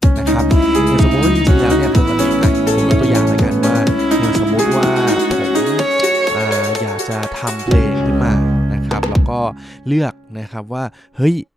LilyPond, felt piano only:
\new Staff \with { instrumentName = "Felt piano" } { \time 4/4 \key cis \minor \tempo 4 = 125 cis'8 dis'8 e'8 gis'8 e'8 dis'8 cis'8 dis'8 | b8 cis'8 e'8 a'8 e'8 cis'8 b8 cis'8 | cis'8 dis'8 e'8 gis'8 e'8 dis'8 cis'8 dis'8 | cis'8 fis'8 a'8 cis''8 a'8 fis'8 cis'8 fis'8 |
cis'8 r2. r8 | r1 | }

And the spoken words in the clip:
นะครับอย่างสมมติว่าจริง ๆ แล้วเนี่ยปกติอะผมยกตัวอย่างแล้วกันว่าอย่างสมมุติว่าผมอาอยากจะทำเพลงขึ้นมานะครับ แล้วก็เลือกนะครับว่าเฮ้ย